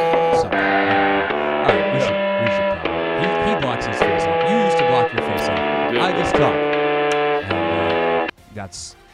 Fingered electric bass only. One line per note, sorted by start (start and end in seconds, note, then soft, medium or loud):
0.00 0.34 E3 medium
0.53 1.17 G2 loud
1.30 1.62 D2 loud
1.68 2.66 G3 loud
2.85 3.50 E2 loud
3.62 3.95 B1 loud
4.00 4.98 E3 medium
5.18 5.83 D2 loud
5.95 6.28 A1 loud
6.34 7.32 D3 medium
7.51 8.16 E2 loud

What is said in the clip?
something I don't know. All right, we yeah. should we should probably he he blocks his face off. You used to block your face off. I, did, I yeah. just talk, and uh, that's